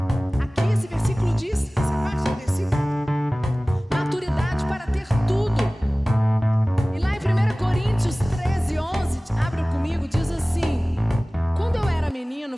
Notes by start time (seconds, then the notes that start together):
Already playing: F#2
0.10 cajon bass
0.33 C#2, cajon bass
0.57 A2, cajon slap
0.81 cajon slap
0.93 A1
1.05 cajon bass
1.17 A1
1.29 cajon slap
1.52 C#2, cajon slap
1.77 D2, cajon bass
2.01 cajon slap
2.12 D2
2.26 cajon slap
2.48 F#2, cajon slap
2.72 D3, cajon bass
2.96 cajon slap
3.08 D3
3.20 cajon slap
3.32 B2
3.44 cajon bass
3.67 F#2, cajon bass
3.91 D3, cajon slap
4.15 cajon slap
4.28 D2
4.39 cajon bass
4.52 D2
4.62 cajon slap
4.86 C#2, cajon slap
5.11 A1, cajon bass
5.34 cajon slap
5.47 A1
5.59 cajon slap
5.82 C#2, cajon slap
6.06 A2, cajon bass
6.30 cajon slap
6.42 A2
6.54 cajon slap
6.67 F#2
6.78 cajon bass
7.02 C#2, cajon slap
7.13 cajon slap
7.25 A2, cajon slap
7.37 cajon slap
7.50 cajon slap
7.61 A1
7.74 cajon bass
7.85 A1, cajon bass
7.97 cajon slap
8.09 cajon bass
8.20 F#1, cajon bass
8.32 cajon bass
8.45 E1, cajon bass
8.69 E1, cajon slap
8.92 E1, cajon slap
9.17 cajon slap
9.30 A1
9.42 cajon bass
9.53 E2
9.65 cajon slap
9.90 E1, cajon slap
10.14 F#1, cajon bass
10.37 E1, cajon slap
10.62 E1, cajon slap
10.87 cajon slap
10.97 A1
11.11 cajon bass
11.34 E2, cajon slap
11.59 cajon slap
11.70 F#1
11.83 E1, cajon bass
12.06 E1, cajon slap